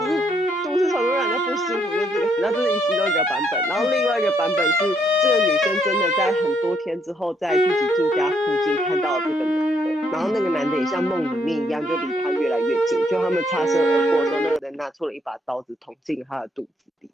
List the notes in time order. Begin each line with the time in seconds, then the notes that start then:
0.05 G#4
0.28 F#4
0.48 F4
0.69 F#4
0.90 F4
1.74 G#4
2.15 A#4
2.54 D5
2.91 D#5
3.06 F5
3.17 F#5
3.27 G#5
3.35 A#5
3.43 G#5
3.54 F#5
3.63 F5
3.75 D#5
4.16 D5
4.58 F5
4.80 D5
4.98 D#5
5.62 C#5
5.82 C5
6.25 A#4
7.49 F#4
7.69 G#4
7.89 A#4
8.12 F#4
8.31 G#4
8.77 F#4
9.03 F4
9.24 D#4
10.03 C4
10.28 C4
11.23 C4
11.32 A#3
11.83 F4
12.09 F#4
12.36 A#4
13.32 C5
13.56 C#4 A#4
14.27 G#4
14.48 A#4